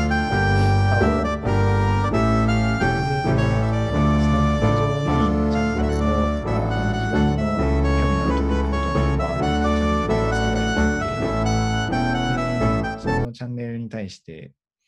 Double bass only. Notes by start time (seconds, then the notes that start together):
Already playing: D2
0.32 G1
1.00 D2
1.44 G1
2.13 A1
2.80 E1
3.25 A1
3.92 D2
4.60 A1
5.06 D2
5.76 D2
6.46 A1
7.14 D2
7.60 C#2
8.27 C#2
8.95 C#2
9.18 C2
9.41 D2
10.08 A1
10.77 D2
10.99 G1
11.22 A1
11.90 E1
12.59 A1
13.05 E1